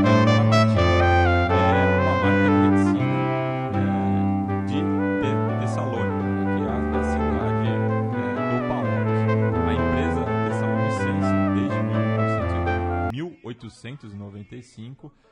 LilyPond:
<<
  \new Staff \with { instrumentName = "Trumpet" } { \time 6/8 \key c \major \tempo 4. = 83 c''8 d''8 e''8 d''8 g''8 f''8 | a'8 b'8 c''8 b'8 a'8 g'16 f'16 | e'4. r4. | \key a \dorian g'8 a'8 b'8 a'8 d''8 c''8 |
b'16 a'16 g'8 b'16 a'16 g'8 b'8 a'16 g'16 | a'8 b'8 c''8 b'8 e''8 d''8 | c''16 b'16 a'8 c''16 b'16 a'8 c''8 b'16 a'16 | \key f \lydian a'8 b'8 c''8 b'8 e''8 d''8 |
c''8 d''8 e''8 d''8 g''8 f''8 | }
  \new Staff \with { instrumentName = "Lute" } { \time 6/8 \key c \major <a c' e'>4. <a c' d'>4. | <a c' d'>4. <d' f'>4. | r4. <c' e'>4. | \key a \dorian r8 <b d'>4 r8 <c' fis'>4 |
r8 <b d' g'>4. <b d' g'>4 | r8 <a c' e'>4 r8 <gis b d'>4 | r8 <a c' e'>4. <a c' e'>4 | \key f \lydian r8 <a c' f'>4 r8 <d' g'>4 |
r8 <a c' e'>4 r8 <a c' d'>4 | }
  \new Staff \with { instrumentName = "Lute" } { \clef bass \time 6/8 \key c \major a,4. f,4. | fis,4. g,4. | c4. g,4. | \key a \dorian g,4. a,4. |
g,4. d,4. | a,4. b,4. | a,4. e,4. | \key f \lydian a,4. g,4. |
a,4. f,4. | }
  \new Staff \with { instrumentName = "Cello" } { \clef bass \time 6/8 \key c \major a,4. f,4. | fis,4. g,4. | c4. g,4. | \key a \dorian g,4. a,4. |
g,4. d,4. | a,4. b,4. | a,4. e,4. | \key f \lydian a,4. g,4. |
a,4. f,4. | }
>>